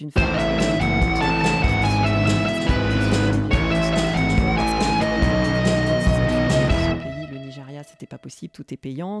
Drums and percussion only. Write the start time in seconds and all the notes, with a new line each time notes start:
0.18 kick, closed hi-hat
0.39 closed hi-hat
0.60 snare, closed hi-hat
0.81 closed hi-hat
1.01 kick, closed hi-hat
1.22 closed hi-hat
1.44 snare, closed hi-hat
1.64 kick, closed hi-hat
1.85 closed hi-hat
2.06 closed hi-hat
2.27 snare, closed hi-hat
2.48 closed hi-hat
2.60 snare
2.69 kick, closed hi-hat
2.90 closed hi-hat
3.11 snare, closed hi-hat
3.32 closed hi-hat
3.53 kick, closed hi-hat
3.75 closed hi-hat
3.95 snare, closed hi-hat
4.17 closed hi-hat
4.28 snare
4.38 kick, closed hi-hat
4.59 closed hi-hat
4.80 snare, closed hi-hat
5.01 closed hi-hat
5.22 kick, closed hi-hat
5.44 closed hi-hat
5.65 snare, closed hi-hat
5.86 closed hi-hat
6.07 kick, closed hi-hat
6.28 closed hi-hat
6.49 snare, closed hi-hat
6.70 kick, crash